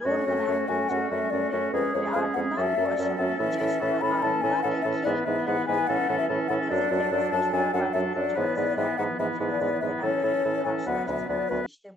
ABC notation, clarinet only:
X:1
M:4/4
L:1/8
Q:1/4=144
K:F#m
V:1 name="Clarinet"
C C C C C C C C | C C C C C C C C | C C C C C C C C | B, B, B, B, C C C C |
[K:Emix] D D D D D D D D | B, B, B, B, B, B, B, B, | C C C C B, B, B, B, |]